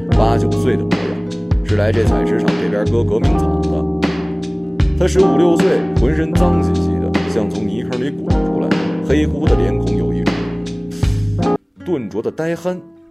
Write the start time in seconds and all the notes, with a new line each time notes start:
Already playing: F3 A#3 C4 D4 A4 A#4
0.09 G#1 F3 A#3 B3, kick
0.13 D#4 G#4, closed hi-hat
0.52 shaker
0.91 finger snap, snare, closed hi-hat
1.31 shaker
1.51 kick
1.69 G1, closed hi-hat
1.94 snare
2.04 F3 A#3 B3, kick, shaker
2.10 D#4 G#4
2.48 finger snap, snare, closed hi-hat
2.86 G1, shaker
3.21 D#2 F3 A#3 D4, kick, closed hi-hat
3.27 D#4 F#4
3.35 G4
3.63 shaker
4.03 finger snap, snare, closed hi-hat
4.43 shaker
4.80 D2, kick, closed hi-hat
5.16 F3 A#3 D4, closed hi-hat, shaker
5.21 D#4 G4
5.60 finger snap, snare, closed hi-hat
5.97 D2, kick, shaker
6.33 F2 F3 G#3 C4, kick, closed hi-hat
6.38 D#4 G4
6.75 shaker
7.14 finger snap, snare, closed hi-hat
7.55 shaker
7.92 D#2, closed hi-hat
8.28 F3 G#3 C4, kick, closed hi-hat, shaker
8.33 D#4 A#4
8.71 finger snap, snare, closed hi-hat
9.09 D#2, shaker
9.44 A#1 F3 A#3 C4, kick
9.48 D4 G#4, closed hi-hat
9.87 shaker
10.26 finger snap, snare, closed hi-hat
10.66 shaker
11.03 G#1, kick, closed hi-hat
11.39 F3 A#3 C4
11.43 D4 G#4, closed hi-hat, shaker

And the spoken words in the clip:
八九岁的模样，是来这采石场这边割革命草的。他十五六岁，浑身脏兮兮的，像从泥坑里滚出来，黑乎乎的脸孔有一种钝拙的呆憨，